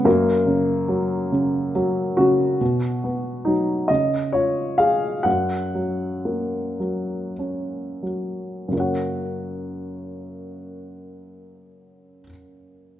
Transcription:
grand piano
0.05 F#2 A#3
0.47 C#3
0.88 F#3
1.32 C#3
1.75 F#3
2.17 C#3 F#4
2.61 B2
3.04 B3
3.45 F#3 D#4
3.88 C#3 D#5
4.33 F4 C#5
4.78 G#4 F5
5.23 F#2 F#5
5.75 F#3
6.25 A#3
6.80 F#3
7.39 C#4
8.03 F#3
8.68 F#2 C#3
8.73 A#3 F#4
8.77 C#5 F#5

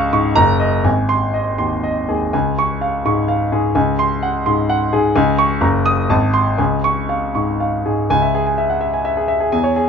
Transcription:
grand piano
Already playing: C#2 F5 G#5 C#6
0.13 G#2 C#6
0.36 F#1 A#5
0.60 D#5
0.84 G#1 G#5
1.09 C6
1.34 D#5
1.58 D#2 C6
1.83 D#5
2.09 D#2 G#4
2.33 C#2 G#5
2.59 C#6
2.81 F5
3.05 G#2 C#6
3.28 F5
3.52 G#2 G#4
3.75 C#2 G#5
3.99 C6
4.23 F#5
4.46 G#2 C6
4.69 F#5
4.93 G#2 G#4
5.15 C#2 G#5
5.38 C#6
5.61 F#1 A#5
5.86 D#6
6.10 G#1 A5
6.34 C6
6.58 C#2 G#5
6.84 C#6
7.09 F5
7.35 G#2 C#6
7.60 F5
7.85 G#2 G#4
8.10 C#2 G#5
8.22 E5
8.35 G#4
8.47 G#5
8.58 E5
8.70 F#5
8.81 E5
8.93 G#5
9.05 E5
9.17 G#4
9.28 E5
9.40 G#4
9.52 E2 G#5
9.64 C#5
9.76 G#4

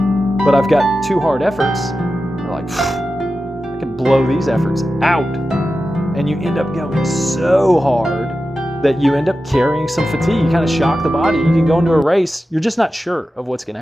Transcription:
harp
Already playing: B1 G3 D4 G4 D5
0.39 G4 B5
0.79 D4 A5
1.21 G4
1.60 B1 G5
1.99 F3
2.38 D4
2.79 G4 F5
3.20 F4
3.63 G4
4.05 C2 C5
4.55 E3
5.02 C4 G4 F5
5.50 G1 E5
5.95 F3
6.45 B3 G4 D5
6.92 C2 E3 C4 G4
6.96 C5
8.05 F4 F5
8.56 G4 G5
9.04 A4 A5
9.53 B4 B5
9.98 A1 C5 C6
10.20 E2
10.40 E3
10.63 C4
10.82 E3 D5 D6
11.04 E4
11.24 C4 C5 C6
11.45 E3
11.66 C4
11.86 E4

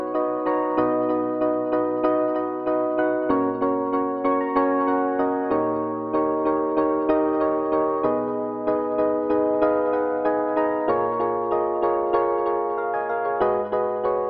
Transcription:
synth keys
Already playing: B1 B2 D#4 F#4 B4 C#5 D#5
0.14 D#4 F#4 B4 D#5
0.46 D#4 F#4 B4 C#5 A#5
0.77 B1 B2 D#4 F#4 B4 D#5
1.09 D#4 F#4 B4 D#5
1.41 D#4 F#4 B4 D#5
1.72 D#4 F#4 B4 D#5
2.03 D#4 F#4 B4 D#5
2.35 D#4 F#4 B4 D#5
2.66 D#4 F#4 B4 D#5
2.98 D#4 F#4 B4 F#5
3.29 A#1 A#2 C#4 F#4 A#4 C#5
3.61 C#4 F#4 A#4 C#5
3.92 C#4 F#4 A#4 C#5
4.24 C#4 F#4 A#4 C#5 C#6
4.41 A#5
4.55 C#4 F#4 A#4 C#5 G#5
4.87 C#4 F#4 A#4 C#5 F#5
5.19 C#4 F#4 A#4 D#5
5.50 A#1 A#2 D#4 G4 A#4 C#5 D#5
6.13 D#4 G4 A#4 C#5
6.45 D#4 G4 A#4 C#5
6.77 D#4 G4 A#4 C#5
7.09 D#4 G4 A#4 D#5
7.40 D#4 G4 A#4 C#5
7.72 D#4 G4 A#4 C#5
8.03 B1 B2 D#4 G#4 B4 D#5
8.67 D#4 G#4 B4 D#5
8.98 D#4 G#4 B4 D#5
9.30 D#4 G#4 B4 D#5
9.62 D#4 G#4 B4 D#5 F5
9.93 D#4 G#4 B4 D#5 F#5
10.25 D#4 G#4 B4 D#5 G#5
10.56 D#4 G#4 B4 D#5 A#5
10.88 A#1 A#2 F4 G#4 A#4 C#5
11.20 F4 G#4 A#4 C#5
11.51 F4 G#4 A#4 D#5
11.82 F4 G#4 A#4 C#5
12.13 F4 G#4 A#4 C#5
12.45 F4 G#4 A#4 C#5
12.78 A#4 F5
12.94 D#5 G#5
13.09 A#4 F5
13.25 G#4 C#5
13.40 G#2 F#4 G#4 B4 D#5
13.72 F#4 G#4 B4 D#5
14.04 F#4 G#4 B4 C#5

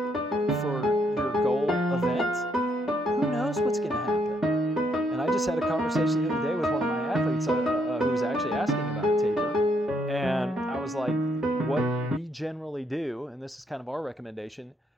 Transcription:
upright piano
0.14 D4 D5 D6
0.31 G#3 G#4 G#5
0.48 D3 D4 D5
0.83 G#3 G#4 G#5
1.17 D4 D5 D6
1.34 G#3 G#4 G#5
1.68 F3 F4 F5
2.02 B3 B4 B5
2.19 F4 F5 F6
2.54 B3 B4 B5
2.88 D4 D5 D6
3.05 G#3 G#4 G#5
3.22 D3 D4 D5
3.56 G#3 G#4 G#5
3.90 D4 D5 D6
4.07 G#3 G#4 G#5
4.42 D#3 D#4 D#5
4.76 B3 B4 B5
4.93 D#4 D#5 D#6
5.28 B3 B4 B5
5.61 D#4 D#5 D#6
5.79 A#3 A#4 A#5
5.95 D#3 D#4 D#5
6.29 A#3 A#4 A#5
6.63 D#4 D#5 D#6
6.81 A#3 A#4 A#5
7.15 D#3 D#4 D#5
7.49 B3 B4 B5
7.66 D#4 D#5 D#6
8.00 B3 B4 B5
8.34 D4 D5 D6
8.51 G#3 G#4 G#5
8.68 D3 D4 D5
9.03 G#3 G#4 G#5
9.36 D4 D5 D6
9.54 G#3 G#4 G#5
9.88 C#3 C#4
10.22 F#3 F#4
10.56 A#3 A#4
10.74 C#4 C#5
11.08 D#3 D#4
11.43 B3 B4
11.60 D#3 D#4
11.76 B2 B3
12.11 D#3 D#4

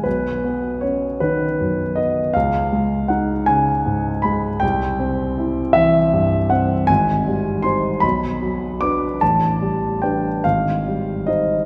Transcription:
grand piano
0.04 B1 B4
0.44 B3
0.81 C#4 C#5
1.20 D#3 B4
1.60 F#2
1.96 B3 D#5
2.34 C#2 F5
2.72 G#3
3.08 D#4 F#5
3.46 C#3 G#5
3.86 G#2
4.22 G#3 B5
4.60 C2 G5
4.99 C4
5.38 E4
5.73 E3 E5
6.13 G2
6.50 C4 F#5
6.87 G#1 G#5
7.27 G3
7.62 D#4 C5 C6
8.00 B1 B5
8.42 F#3
8.81 D4 B4 D6
9.21 A1 A5
9.62 G3
10.02 D4 B4 G5
10.44 G#1 F5
10.87 G3
11.27 D#4 C5 D#5

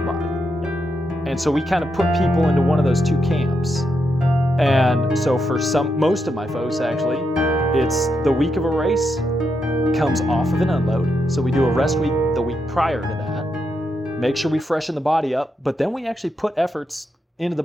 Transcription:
harp
Already playing: E2 E3 G4 G5
0.20 F4
0.64 G4
1.10 E3
1.34 E3
1.55 G5
1.78 E3
1.99 F2 F5
2.21 C3
2.43 G#4
2.87 G4
3.31 G#4
3.75 C3
4.21 C3 F5
4.66 G#2 D#5
4.87 D#3
5.10 D#4 G#4
5.55 G4
6.02 G#4
6.48 D#3
6.70 D#4
6.92 D#3 D#5
7.15 D#4
7.36 D#2 G5
7.59 A#2
7.81 D#4 A#4
8.26 G#4
8.72 A#4
9.17 A#2
9.40 D#4
9.62 A#2 G5
9.86 D#4
10.07 F2 G#5
10.31 C3
10.54 C4 G#4
11.04 G4
11.52 D#2 G5
11.77 A#2
12.02 D#4 A#4
12.52 G#4
13.03 G#2 G#5
13.27 D#3
13.53 D#4 G#4
14.05 G4
14.57 G#4

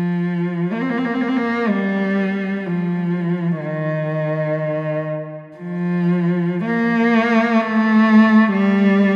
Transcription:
cello
Already playing: F3
0.72 A#3
0.82 C4
0.90 A#3
0.98 C4
1.05 A#3
1.14 C4
1.21 A#3
1.28 C4
1.37 A#3
1.70 G3
2.66 F3
3.61 D#3
5.57 F3
6.65 A#3
7.61 A3
8.52 G3

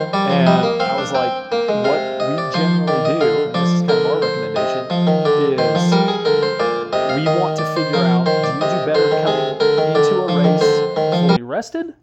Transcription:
harpsichord
0.13 G3 D5
0.30 F3
0.47 G3 D#5
0.63 A#3
0.80 C4 F5
0.98 D4
1.15 C4 G5
1.52 A#3
1.69 G#3
1.84 C3 F5
2.20 D#5
2.38 D5
2.54 F3 C5
2.88 D#3 D5
3.05 D#5
3.21 D3 F5
3.54 F3 D5
3.89 D3 A#4
4.22 C5
4.56 C3 D#5
4.90 F3
5.07 D#3
5.25 D3 D5
5.58 D#3 C5
5.75 F3
5.92 G3 A#4
6.08 G#4
6.25 D3 A#4
6.43 C5
6.60 A#2 D5
6.93 C3 D#5
7.09 F5
7.26 D#3 D#5
7.58 D5
7.76 C5
7.93 F3 A#4
8.26 D#3 C5
8.44 D5
8.61 C3 D#5
8.95 D3 C5
9.11 D#3
9.27 C3 G#4
9.60 D3 A#4
9.78 D#3
9.95 D3 D5
10.28 F3
10.44 D#3
10.61 D3 C5
10.96 D#3
11.12 F3
11.29 G3 A#4

